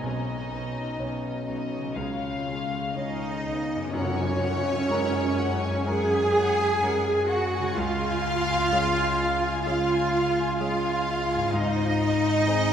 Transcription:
0.00 0.10 B1 medium
0.00 0.97 B1 soft
0.00 1.92 B2 soft
0.00 0.11 B2 medium
0.00 1.93 F#3 medium
0.00 1.94 B3 soft
0.00 0.49 B3 medium
0.00 1.86 C#4 soft
0.00 0.49 C#4 medium
0.00 3.57 C#4 medium
0.00 1.45 D#4 medium
0.00 1.91 C#5 soft
0.00 1.45 D#5 medium
0.50 0.59 B1 medium
0.50 0.59 B2 soft
0.50 0.98 B3 soft
0.50 0.98 C#4 soft
0.99 1.07 B1 medium
0.99 1.08 B2 soft
0.99 1.92 B3 soft
0.99 1.46 B3 soft
0.99 1.46 C#4 soft
0.99 1.93 C#4 soft
0.99 1.93 C#5 soft
1.47 1.56 B1 soft
1.47 1.56 B2 soft
1.47 1.96 B3 soft
1.47 1.96 C#4 soft
1.47 1.96 D#4 soft
1.47 1.96 D#5 medium
1.78 3.88 C#3 soft
1.83 3.79 G#3 soft
1.87 3.84 C#4 soft
1.92 5.82 C#5 soft
1.96 2.93 C#2 soft
1.96 2.05 C#2 soft
1.96 2.05 C#3 medium
1.96 2.45 G#3 soft
1.96 3.58 G#3 medium
1.96 2.45 C#4 soft
1.96 2.96 F4 medium
1.96 3.45 F5 medium
2.46 2.54 C#2 soft
2.46 2.55 C#3 soft
2.46 2.95 G#3 soft
2.46 2.94 C#4 soft
2.95 3.03 C#2 soft
2.95 3.04 C#3 soft
2.95 3.90 G#3 soft
2.95 3.42 C#4 medium
2.95 3.90 C#4 soft
2.95 3.90 D#4 medium
2.95 3.90 C#5 soft
2.95 3.90 D#5 medium
3.45 3.53 C#2 soft
3.45 3.54 C#3 soft
3.45 3.94 B3 medium
3.76 7.66 F#2 medium
3.81 7.62 G#3 medium
3.85 7.67 C#4 medium
3.89 7.73 F#2 medium
3.89 4.86 F#2 medium
3.89 7.79 A#4 soft
3.94 5.86 C#4 medium
3.94 5.87 C#4 medium
3.94 5.87 C#5 loud
3.94 4.16 F#5 medium
3.94 tam-tam medium
4.18 4.42 G#5 medium
4.43 4.66 F#5 medium
4.67 4.90 G#5 medium
4.89 5.82 G#3 medium
4.89 5.83 C#4 soft
4.89 5.83 A#4 medium
4.89 5.13 F#5 medium
5.15 5.38 G#5 medium
5.38 5.62 F#5 medium
5.63 5.87 G#5 medium
5.86 6.78 G#3 soft
5.86 6.79 C#4 soft
5.86 7.30 G#4 loud
5.86 6.79 A#4 medium
5.86 6.10 F#5 medium
5.86 7.30 G#5 medium
6.11 6.35 G#5 medium
6.35 6.59 F#5 medium
6.59 6.82 G#5 medium
6.83 7.74 G#3 medium
6.83 7.74 C#4 medium
6.83 7.74 A#4 medium
6.83 7.05 F#5 medium
7.06 7.30 G#5 medium
7.30 7.77 F#4 medium
7.30 7.77 F#5 medium
7.30 7.54 F#5 medium
7.55 11.48 C#3 medium
7.55 7.78 G#5 medium
7.63 11.53 G#3 soft
7.68 11.53 C#4 soft
7.73 11.48 G#4 soft
7.77 8.69 C#2 medium
7.77 11.50 C#2 medium
7.77 9.65 F4 loud
7.77 9.63 F4 loud
7.77 9.64 F5 loud
7.77 8.00 F5 medium
8.02 8.26 G#5 medium
8.26 8.49 F5 medium
8.50 8.73 G#5 medium
8.72 9.62 G#3 medium
8.72 9.62 C#4 medium
8.72 9.62 G#4 medium
8.72 8.94 F5 medium
8.97 9.20 G#5 medium
9.20 9.43 F5 medium
9.43 9.67 G#5 medium
9.65 10.56 G#3 medium
9.65 10.57 C#4 soft
9.65 10.58 F4 medium
9.65 10.59 F4 loud
9.65 10.57 G#4 medium
9.65 10.58 F5 medium
9.65 9.89 F5 medium
9.91 10.14 G#5 medium
10.15 10.38 F5 medium
10.39 10.61 G#5 medium
10.60 11.50 G#3 medium
10.60 11.50 C#4 soft
10.60 11.52 F4 medium
10.60 11.52 F4 loud
10.60 11.50 G#4 medium
10.60 11.52 F5 medium
10.60 10.83 F5 medium
10.86 11.08 G#5 medium
11.09 11.32 F5 medium
11.32 12.73 G#2 medium
11.32 11.55 G#5 medium
11.40 12.73 C4 soft
11.44 12.73 D#4 soft
11.49 12.73 G#4 medium
11.53 12.73 G#1 medium
11.53 12.45 G#2 medium
11.53 12.73 D#4 medium
11.53 12.73 D#4 loud
11.53 12.73 D#5 loud
11.53 11.76 D#5 medium
11.78 12.01 C5 medium
12.02 12.25 D#5 medium
12.25 12.48 C5 medium
12.48 12.73 C4 medium
12.48 12.73 D#4 soft
12.48 12.73 G#4 medium
12.48 12.70 D#5 medium

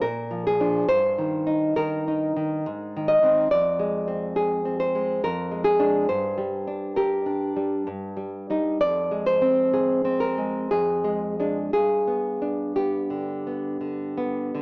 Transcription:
0.02 0.86 A#2 medium
0.02 0.44 A#4 medium
0.31 0.59 F3 soft
0.47 0.87 G#4 medium
0.60 0.86 F3 soft
0.60 0.86 D4 soft
0.88 2.61 G2 medium
0.88 1.72 C5 medium
1.19 1.76 D#3 soft
1.47 2.07 D#4 soft
1.76 2.35 D#3 soft
1.76 3.04 A#4 medium
2.08 2.66 D#4 soft
2.37 2.65 D#3 soft
2.66 3.47 G#2 medium
2.96 3.21 D#3 soft
3.08 3.48 D#5 medium
3.22 3.47 D#3 soft
3.22 3.48 C4 soft
3.51 5.20 F2 medium
3.51 4.75 D5 medium
3.79 4.94 G#3 soft
4.08 4.64 C4 soft
4.36 4.79 G#4 soft
4.65 5.22 C4 soft
4.80 5.21 C5 medium
4.95 5.23 G#3 soft
5.24 6.08 F2 medium
5.24 5.65 A#4 medium
5.51 5.79 G#3 soft
5.64 6.07 G#4 medium
5.80 6.07 G#3 soft
5.80 6.06 D4 soft
6.09 7.83 G2 medium
6.09 6.94 C5 medium
6.38 7.55 G3 soft
6.67 6.97 D4 soft
6.96 7.87 G4 soft
6.96 8.30 A#4 medium
7.26 7.87 D4 soft
7.56 7.87 G3 soft
7.87 8.77 G2 medium
8.17 8.49 G3 soft
8.50 8.77 G3 soft
8.50 8.78 D#4 soft
8.81 10.67 F2 medium
8.81 9.25 D5 medium
9.11 10.37 G#3 soft
9.26 10.17 C5 medium
9.42 10.04 C4 soft
9.74 10.70 G#4 soft
10.05 10.70 C4 soft
10.20 10.68 A#4 medium
10.38 10.71 G#3 soft
10.71 11.70 F2 soft
10.71 11.69 G#4 medium
11.04 11.39 G#3 soft
11.40 11.70 G#3 soft
11.40 11.70 D4 soft
11.73 14.62 G2 soft
11.73 12.73 G#4 medium
12.08 12.75 B3 soft
12.42 13.99 D4 soft
12.76 13.46 B3 soft
12.76 14.31 G4 soft
13.10 13.80 D3 soft
13.47 14.16 B3 soft
13.81 14.53 D3 soft
14.18 14.62 B3 soft
14.55 14.62 D3 soft

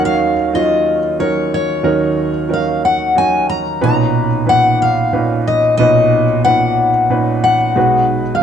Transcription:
0.00 1.80 D#2 medium
0.00 1.80 D#3 soft
0.00 0.33 F#3 medium
0.00 0.33 C#4 medium
0.00 0.33 D#4 medium
0.00 0.33 A#4 medium
0.05 0.57 F5 medium
0.53 0.99 F#3 soft
0.53 0.98 C#4 soft
0.53 0.99 D#4 soft
0.53 0.99 F4 medium
0.53 1.20 D#5 medium
1.19 1.64 F#3 medium
1.19 1.64 C#4 soft
1.19 1.65 D#4 soft
1.19 1.65 A#4 medium
1.19 1.53 C#5 medium
1.54 2.54 C#5 medium
1.83 3.78 D#2 soft
1.83 3.78 D#3 soft
1.83 2.29 F#3 medium
1.83 2.29 C#4 medium
1.83 2.30 D#4 medium
1.83 2.30 A#4 medium
2.49 2.95 F#3 soft
2.49 2.95 C#4 soft
2.49 2.95 D#4 soft
2.49 2.95 A#4 medium
2.53 2.85 F5 medium
2.85 3.18 F#5 medium
3.15 3.61 F#3 soft
3.15 3.61 C#4 soft
3.15 3.61 D#4 soft
3.15 3.62 F#4 medium
3.15 3.48 G#5 medium
3.49 3.82 A#5 medium
3.81 5.75 B1 soft
3.81 4.27 A#2 medium
3.81 5.75 B2 soft
3.81 4.27 C#4 medium
3.81 4.27 D#4 medium
3.81 4.27 B4 medium
3.81 4.49 A#5 medium
4.46 4.92 A#2 soft
4.46 4.92 C#4 soft
4.46 4.93 D#4 soft
4.46 4.92 B4 medium
4.46 4.82 F#5 medium
4.82 5.43 F5 medium
5.13 5.58 A#2 medium
5.13 5.58 C#4 soft
5.13 5.59 D#4 soft
5.13 5.58 B4 medium
5.47 5.76 D#5 medium
5.77 7.72 B1 soft
5.77 6.24 A#2 medium
5.77 7.72 B2 medium
5.77 6.24 C#4 medium
5.77 6.25 D#4 medium
5.77 6.25 B4 medium
5.77 6.44 D#5 medium
6.44 6.90 A#2 medium
6.44 6.90 C#4 soft
6.44 6.90 D#4 soft
6.44 6.90 B4 medium
6.44 7.39 F#5 medium
7.10 7.55 A#2 medium
7.10 7.55 C#4 soft
7.10 7.55 D#4 soft
7.10 7.56 B4 medium
7.44 8.05 F#5 medium
7.76 8.42 B1 medium
7.76 8.42 B2 soft
7.76 8.21 G#3 medium
7.76 8.21 D#4 medium
7.76 8.21 F#4 medium
7.76 8.21 B4 medium
8.35 8.42 F5 medium

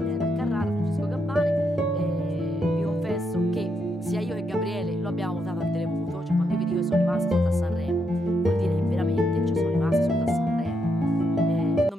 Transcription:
0.00 0.55 G2 medium
0.00 0.20 E3 soft
0.00 0.60 G3 medium
0.00 0.40 A#3 soft
0.00 0.60 E4 medium
0.00 0.17 A#4 medium
0.20 0.60 E3 medium
0.20 1.33 E5 loud
0.41 0.60 A#3 medium
0.60 3.05 G#2 medium
0.78 1.35 E3 medium
0.98 1.56 D4 medium
1.17 2.38 E4 medium
1.36 1.96 E3 medium
1.36 1.75 D5 medium
1.57 2.18 D4 medium
1.78 3.09 D3 medium
1.78 2.59 C#5 loud
1.97 2.61 E3 medium
2.19 2.84 D4 medium
2.39 3.08 E4 medium
2.62 3.08 E3 medium
2.62 3.06 B4 medium
2.86 3.09 D4 soft
3.09 4.51 A2 medium
3.09 4.52 A4 medium
3.34 4.04 F3 soft
3.56 4.28 D4 soft
3.80 4.55 F4 soft
4.05 4.55 F3 soft
4.29 4.55 D4 soft
4.53 6.04 A2 medium
4.53 5.58 A4 medium
4.82 5.60 E3 soft
5.09 5.84 C#4 soft
5.36 6.08 E4 soft
5.61 6.08 E3 soft
5.61 6.87 E5 medium
5.86 6.07 C#4 soft
6.08 7.27 D3 medium
6.29 6.91 F3 medium
6.50 7.12 A3 medium
6.71 7.31 F4 medium
6.92 7.31 F3 medium
6.92 7.30 D5 medium
7.13 7.32 A3 medium
7.31 8.41 F2 medium
7.31 8.40 C5 loud
7.52 8.07 F3 medium
7.69 8.25 A3 medium
7.88 8.44 F4 medium
8.08 8.45 F3 medium
8.26 8.44 A3 medium
8.45 10.27 G2 medium
8.45 9.15 A#4 loud
8.62 9.16 E3 medium
8.82 9.35 A#3 medium
9.00 10.08 E4 medium
9.17 9.72 E3 medium
9.17 9.53 A4 medium
9.36 9.56 A#3 medium
9.56 10.09 G3 medium
9.56 9.90 A#4 loud
9.74 10.27 E3 medium
9.92 10.45 A#3 medium
9.92 10.09 D5 loud
10.09 10.64 E4 medium
10.09 10.27 E5 loud
10.28 10.64 E3 medium
10.28 11.34 F5 loud
10.47 10.64 A#3 medium
10.65 11.75 A2 medium
10.83 11.37 E3 medium
11.01 11.57 C#4 medium
11.20 11.78 E4 medium
11.37 11.78 E3 medium
11.37 11.76 E5 loud
11.58 11.78 C#4 medium
11.77 11.89 A#2 medium
11.77 11.89 D5 loud

